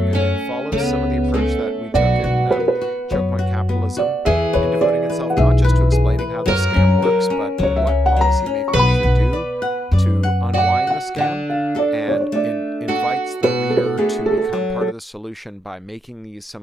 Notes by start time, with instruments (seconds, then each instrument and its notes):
Already playing: upright bass F#2, nylon-string guitar F#3, twelve-string acoustic guitar A3, felt piano F#4
0.13 nylon-string guitar C#4 F#4 A4, twelve-string acoustic guitar C#4
0.72 upright bass C#2, nylon-string guitar C#3, twelve-string acoustic guitar B3
1.34 twelve-string acoustic guitar A3, nylon-string guitar C#4 F#4 A4
1.94 upright bass B1, nylon-string guitar B3, twelve-string acoustic guitar F#4, felt piano D5
2.24 upright bass B1, nylon-string guitar F#4
2.51 nylon-string guitar B3, felt piano B4
2.59 felt piano A#4
2.68 felt piano B4
2.81 nylon-string guitar F#4
3.11 upright bass F#2, nylon-string guitar B3, felt piano C#5
3.39 nylon-string guitar F#4
3.69 nylon-string guitar B3
3.97 nylon-string guitar F#4, felt piano D5
4.25 upright bass E2, nylon-string guitar E3, twelve-string acoustic guitar G#4, felt piano E5
4.53 upright bass E2, nylon-string guitar B4, felt piano C#5
4.81 nylon-string guitar G#4, felt piano D5
5.10 nylon-string guitar B4
5.30 felt piano F#5
5.37 upright bass B1, nylon-string guitar G#4, felt piano E5
5.64 nylon-string guitar B4
5.92 nylon-string guitar G#4
6.19 nylon-string guitar B4
6.46 upright bass F#2, nylon-string guitar F#3, twelve-string acoustic guitar A#4, felt piano C#5
6.74 upright bass F#2, nylon-string guitar C#4
7.02 nylon-string guitar F#3, felt piano A#4
7.30 nylon-string guitar C#4
7.58 upright bass C#2, nylon-string guitar F#3
7.63 felt piano C#5
7.76 felt piano E5
7.87 nylon-string guitar C#4
8.06 felt piano F#5
8.16 nylon-string guitar F#3
8.21 felt piano A#5
8.46 nylon-string guitar C#4
8.68 felt piano C#6
8.73 upright bass B1, nylon-string guitar B3, twelve-string acoustic guitar B4
8.79 felt piano B5
9.03 upright bass B1, nylon-string guitar F#5
9.33 nylon-string guitar D5
9.62 nylon-string guitar F#5
9.91 upright bass F#2, nylon-string guitar D5
10.23 nylon-string guitar F#5
10.54 twelve-string acoustic guitar F#4, nylon-string guitar D5
10.58 felt piano F#5
10.87 nylon-string guitar F#5, felt piano F#5
11.16 nylon-string guitar D3, twelve-string acoustic guitar D4
11.21 felt piano F#5
11.50 felt piano F5
11.75 nylon-string guitar D4 F#4 A4, felt piano D5
12.08 felt piano C#5 D5
12.20 felt piano C#5
12.32 nylon-string guitar A3, felt piano D5
12.88 nylon-string guitar D4 F#4 A4, twelve-string acoustic guitar F#4
13.43 nylon-string guitar B2, twelve-string acoustic guitar F#4, felt piano B4
13.70 felt piano A4
13.77 felt piano B4
13.86 felt piano A4
13.98 nylon-string guitar A3 B3 D4, felt piano G#4
14.26 felt piano A4
14.30 felt piano G#4
14.38 felt piano A4
14.53 nylon-string guitar F#3
14.81 felt piano A4